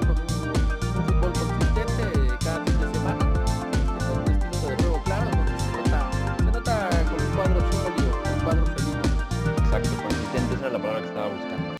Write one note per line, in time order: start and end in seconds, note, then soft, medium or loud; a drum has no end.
0.00 0.11 D#2 loud
0.00 0.09 D#4 medium
0.00 2.12 A#4 medium
0.00 2.10 G5 medium
0.00 4.23 D6 medium
0.00 kick loud
0.00 closed hi-hat medium
0.16 0.22 D#4 medium
0.16 closed hi-hat soft
0.28 0.38 A#1 medium
0.28 0.33 D#3 medium
0.28 0.40 G3 medium
0.28 0.40 A#3 medium
0.28 0.40 D4 medium
0.28 0.40 D#4 medium
0.28 0.40 A#4 medium
0.28 open hi-hat loud
0.43 0.53 G3 loud
0.43 0.53 A#3 medium
0.43 0.53 D4 medium
0.43 0.49 D#4 medium
0.43 0.53 D#4 medium
0.43 0.53 A#4 loud
0.43 closed hi-hat soft
0.43 low conga medium
0.55 0.64 D#2 medium
0.55 0.62 D4 medium
0.55 kick loud
0.55 snare loud
0.55 closed hi-hat medium
0.70 0.73 D#4 loud
0.70 closed hi-hat soft
0.81 0.99 A#1 medium
0.81 1.73 D#3 medium
0.81 1.72 G3 loud
0.81 1.73 A#3 medium
0.81 0.89 F4 loud
0.81 1.73 A#4 loud
0.81 open hi-hat medium
0.96 1.00 D4 medium
0.96 closed hi-hat soft
0.96 high conga medium
1.08 1.17 D#2 medium
1.08 1.19 D#5 loud
1.08 kick loud
1.08 closed hi-hat medium
1.22 1.29 D#4 medium
1.22 cross-stick medium
1.22 closed hi-hat soft
1.22 low conga medium
1.34 1.61 A#1 medium
1.34 1.39 D#3 medium
1.34 snare soft
1.34 open hi-hat loud
1.49 1.55 G4 loud
1.49 closed hi-hat soft
1.61 1.79 D#2 medium
1.61 1.69 D#4 loud
1.61 kick loud
1.61 snare loud
1.61 closed hi-hat medium
1.76 1.85 G3 medium
1.76 1.85 A#3 medium
1.76 1.85 D4 medium
1.76 1.85 D#4 medium
1.76 1.82 A#4 medium
1.76 1.85 D5 loud
1.76 closed hi-hat soft
1.88 2.05 A#1 medium
1.88 2.00 G3 medium
1.88 2.00 A#3 medium
1.88 2.00 D4 medium
1.88 2.00 D#4 medium
1.88 1.95 F4 loud
1.88 2.00 C5 loud
1.88 open hi-hat medium
2.02 2.06 D4 medium
2.02 cross-stick medium
2.02 closed hi-hat soft
2.14 2.24 D2 medium
2.14 2.22 D4 medium
2.14 4.25 C5 medium
2.14 6.35 F5 medium
2.14 6.35 A5 medium
2.14 kick loud
2.14 closed hi-hat medium
2.29 2.35 D4 medium
2.29 closed hi-hat soft
2.40 2.50 A1 medium
2.40 2.45 D3 medium
2.40 2.52 F3 medium
2.40 2.52 A3 medium
2.40 2.52 C4 medium
2.40 2.52 D4 medium
2.40 2.52 A4 medium
2.40 open hi-hat loud
2.55 2.91 F3 medium
2.55 2.91 A3 medium
2.55 2.91 C4 medium
2.55 2.61 D4 medium
2.55 2.91 D4 medium
2.55 2.91 A4 medium
2.55 closed hi-hat soft
2.67 2.77 D2 medium
2.67 2.75 C4 medium
2.67 kick loud
2.67 snare loud
2.67 closed hi-hat medium
2.82 2.86 D4 medium
2.82 closed hi-hat soft
2.93 3.12 A1 medium
2.93 3.84 F3 loud
2.93 3.85 A3 medium
2.93 3.85 C4 medium
2.93 3.01 D4 loud
2.93 3.85 D4 medium
2.93 3.85 A4 loud
2.93 open hi-hat medium
3.08 3.12 C4 medium
3.08 closed hi-hat soft
3.08 high conga medium
3.20 3.30 D2 medium
3.20 3.32 D5 loud
3.20 kick loud
3.20 closed hi-hat medium
3.35 3.41 D4 medium
3.35 kick medium
3.35 closed hi-hat soft
3.47 3.56 A1 medium
3.47 3.51 D3 medium
3.47 open hi-hat loud
3.62 3.68 F4 loud
3.62 muted fingered electric bass stroke soft
3.62 closed hi-hat soft
3.73 3.83 D2 medium
3.73 3.81 D4 loud
3.73 kick loud
3.73 snare loud
3.73 closed hi-hat medium
3.88 4.25 F3 medium
3.88 4.25 A3 medium
3.88 4.25 C4 medium
3.88 4.25 D4 medium
3.88 3.94 A4 medium
3.88 4.26 D5 loud
3.88 closed hi-hat soft
4.00 4.18 A1 medium
4.00 4.08 D4 medium
4.00 open hi-hat medium
4.14 4.18 C4 medium
4.14 closed hi-hat soft
4.14 low conga medium
4.26 4.36 G2 loud
4.26 6.37 A#3 medium
4.26 4.34 G4 medium
4.26 6.37 C6 medium
4.26 kick loud
4.26 closed hi-hat medium
4.41 4.47 G4 medium
4.41 closed hi-hat soft
4.53 4.62 G1 medium
4.53 4.64 G3 medium
4.53 4.58 G3 medium
4.53 4.64 A#3 medium
4.53 4.64 C4 medium
4.53 4.64 F4 medium
4.53 4.65 A4 medium
4.53 open hi-hat medium
4.67 4.77 G3 loud
4.67 4.77 A#3 medium
4.67 4.78 C4 medium
4.67 4.78 F4 medium
4.67 4.74 G4 medium
4.67 4.78 A4 loud
4.67 muted fingered electric bass stroke soft
4.67 closed hi-hat soft
4.67 low conga medium
4.79 4.89 G2 medium
4.79 4.87 F4 medium
4.79 kick loud
4.79 snare loud
4.79 closed hi-hat medium
4.94 4.98 G4 loud
4.94 closed hi-hat soft
5.05 5.24 G1 medium
5.05 6.37 G3 loud
5.05 6.37 A#3 medium
5.05 6.38 C4 medium
5.05 6.38 F4 medium
5.05 5.14 A4 loud
5.05 6.38 A5 loud
5.05 open hi-hat medium
5.20 5.25 F4 medium
5.20 closed hi-hat soft
5.20 high conga medium
5.33 5.42 G2 medium
5.33 5.44 G5 loud
5.33 kick loud
5.33 closed hi-hat medium
5.47 5.53 G4 medium
5.47 cross-stick medium
5.47 closed hi-hat soft
5.47 low conga medium
5.59 5.69 G1 medium
5.59 5.64 G3 medium
5.59 open hi-hat loud
5.74 5.80 A#4 loud
5.74 closed hi-hat soft
5.85 5.95 G2 medium
5.85 5.93 G4 loud
5.85 kick loud
5.85 snare loud
5.85 closed hi-hat medium
6.00 6.07 D5 medium
6.00 closed hi-hat soft
6.12 6.30 G1 medium
6.12 6.20 A4 medium
6.12 open hi-hat medium
6.27 6.31 F4 medium
6.27 cross-stick medium
6.27 closed hi-hat soft
6.39 6.48 F2 loud
6.39 6.47 F4 medium
6.39 8.49 A4 medium
6.39 10.60 G5 medium
6.39 10.60 D6 medium
6.39 kick loud
6.39 closed hi-hat medium
6.54 6.60 F4 medium
6.54 closed hi-hat soft
6.65 6.75 F1 medium
6.65 6.70 F3 medium
6.65 6.77 G3 medium
6.65 6.77 D4 medium
6.65 6.77 D#4 medium
6.65 6.77 F4 medium
6.65 6.77 A4 medium
6.65 open hi-hat loud
6.80 7.16 G3 medium
6.80 7.16 D4 medium
6.80 7.16 D#4 medium
6.80 6.86 F4 loud
6.80 7.16 F4 medium
6.80 7.16 A4 loud
6.80 muted fingered electric bass stroke soft
6.80 closed hi-hat soft
6.92 7.01 F2 medium
6.92 6.99 D#4 medium
6.92 kick loud
6.92 snare loud
6.92 closed hi-hat medium
7.07 7.10 F4 loud
7.07 closed hi-hat soft
7.18 7.37 F1 loud
7.18 8.09 G3 medium
7.18 8.10 D#4 medium
7.18 8.10 F4 medium
7.18 7.26 G4 medium
7.18 8.10 A4 loud
7.18 8.09 D5 medium
7.18 open hi-hat medium
7.33 7.37 D#4 medium
7.33 closed hi-hat soft
7.33 high conga medium
7.45 7.54 F2 medium
7.45 7.56 F5 loud
7.45 kick loud
7.45 closed hi-hat medium
7.60 7.66 F4 medium
7.60 kick medium
7.60 closed hi-hat soft
7.72 7.81 F1 medium
7.72 7.76 F3 medium
7.72 open hi-hat medium
7.86 7.92 A4 loud
7.86 closed hi-hat soft
7.98 8.08 F2 medium
7.98 8.06 F4 loud
7.98 kick loud
7.98 snare loud
7.98 closed hi-hat medium
8.13 8.50 G3 medium
8.13 8.50 D4 medium
8.13 8.50 D#4 medium
8.13 8.50 F4 medium
8.13 8.19 C5 medium
8.13 8.50 D5 loud
8.13 closed hi-hat soft
8.25 8.43 F1 medium
8.25 8.32 G4 loud
8.25 open hi-hat medium
8.39 8.43 D#4 medium
8.39 closed hi-hat soft
8.39 low conga medium
8.51 8.61 D#2 loud
8.51 8.59 D#4 medium
8.51 10.62 A#4 medium
8.51 kick loud
8.51 closed hi-hat medium
8.66 8.72 D#4 medium
8.66 closed hi-hat soft
8.66 high conga medium
8.78 8.87 A#1 medium
8.78 8.82 D#3 medium
8.78 8.89 G3 medium
8.78 8.89 A#3 medium
8.78 8.89 D4 medium
8.78 8.89 D#4 medium
8.78 8.89 A#4 medium
8.78 open hi-hat loud
8.92 9.02 G3 loud
8.92 9.02 A#3 medium
8.92 9.02 D4 medium
8.92 8.99 D#4 loud
8.92 9.03 D#4 medium
8.92 9.03 A#4 loud
8.92 closed hi-hat soft
8.92 low conga medium
9.04 9.14 D#2 medium
9.04 9.12 D4 medium
9.04 kick loud
9.04 snare loud
9.04 closed hi-hat medium
9.19 9.23 D#4 loud
9.19 closed hi-hat soft
9.30 9.49 A#1 loud
9.30 10.23 D#3 medium
9.30 10.22 G3 loud
9.30 10.22 A#3 medium
9.30 9.38 F4 loud
9.30 10.23 A#4 loud
9.30 open hi-hat medium
9.45 9.49 D4 medium
9.45 closed hi-hat soft
9.45 high conga medium
9.57 9.67 D#2 medium
9.57 9.69 D#5 loud
9.57 kick loud
9.57 closed hi-hat medium
9.72 9.78 D#4 medium
9.72 cross-stick medium
9.72 closed hi-hat soft
9.72 low conga medium
9.84 9.93 A#1 medium
9.84 9.89 D#3 medium
9.84 snare soft
9.84 open hi-hat loud
9.99 10.05 G4 loud
9.99 muted fingered electric bass stroke soft
9.99 closed hi-hat soft
10.10 10.20 D#2 loud
10.10 10.18 D#4 loud
10.10 snare loud
10.10 closed hi-hat medium
10.25 10.34 G3 medium
10.25 10.34 A#3 medium
10.25 10.34 D4 medium
10.25 10.35 D#4 medium
10.25 10.31 A#4 medium
10.25 10.35 D5 loud
10.25 closed hi-hat soft
10.37 10.55 A#1 loud
10.37 10.49 G3 medium
10.37 10.49 A#3 medium
10.37 10.49 D4 medium
10.37 10.49 D#4 medium
10.37 10.44 F4 loud
10.37 10.49 C5 loud
10.37 open hi-hat medium
10.52 10.55 D4 medium
10.52 cross-stick medium
10.52 closed hi-hat soft
10.63 11.77 F3 medium
10.63 11.77 A3 medium
10.63 11.77 C4 medium
10.63 10.71 D4 medium
10.63 11.77 D4 medium
10.63 11.77 F4 medium
10.63 11.77 A4 medium
10.63 11.77 C5 medium
10.63 11.77 D5 medium
10.63 11.13 D5 loud
10.63 11.77 A5 medium
10.78 10.84 D4 medium
10.90 10.95 D3 medium
11.05 11.11 D4 medium
11.17 11.24 C4 medium
11.17 11.77 D5 loud
11.31 11.35 D4 medium
11.43 11.51 D4 medium
11.58 11.62 C4 medium
11.58 high conga medium
11.70 11.77 D5 medium